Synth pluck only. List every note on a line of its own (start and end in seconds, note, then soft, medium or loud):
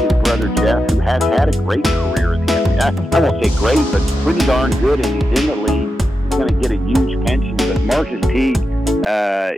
0.56 0.70 D#4 medium
0.56 0.70 F#4 medium
0.56 0.71 B4 medium
0.56 0.71 D#5 loud
1.20 1.34 E4 medium
1.20 1.34 G#4 medium
1.20 1.34 B4 medium
1.20 1.35 E5 loud
1.84 1.98 E4 medium
1.84 1.98 G#4 medium
1.84 1.98 B4 medium
1.84 1.99 E5 loud
2.48 2.62 E4 medium
2.48 2.62 G#4 medium
2.48 2.62 B4 medium
2.48 2.62 E5 loud
3.12 3.26 E4 medium
3.12 3.26 G#4 medium
3.12 3.26 B4 medium
3.12 3.26 E5 medium
3.76 3.89 C#4 medium
3.76 3.90 E4 medium
3.76 3.90 G#4 loud
4.39 4.53 C#4 medium
4.39 4.54 E4 medium
4.39 4.54 G#4 loud
5.03 5.17 C#4 medium
5.03 5.17 E4 medium
5.03 5.18 G#4 loud
5.67 5.81 C#4 medium
5.67 5.81 E4 medium
5.67 5.81 G#4 loud
6.31 6.45 C#4 medium
6.31 6.45 F#4 medium
6.31 6.45 A4 loud
6.95 7.08 C#4 medium
6.95 7.09 F#4 medium
6.95 7.09 A4 loud
7.58 7.72 C#4 medium
7.58 7.73 F#4 medium
7.58 7.73 A4 medium
8.22 8.36 C#4 medium
8.22 8.37 F#4 medium
8.22 8.37 A4 medium
8.86 9.00 C#4 medium
8.86 9.00 E4 medium
8.86 9.01 A4 medium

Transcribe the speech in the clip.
his brother Jeff, who has had a great career in the NBA. I, I won't say great, but pretty darn good, and he's in the league. He's going to get a huge pension. But Marcus Teague, uh,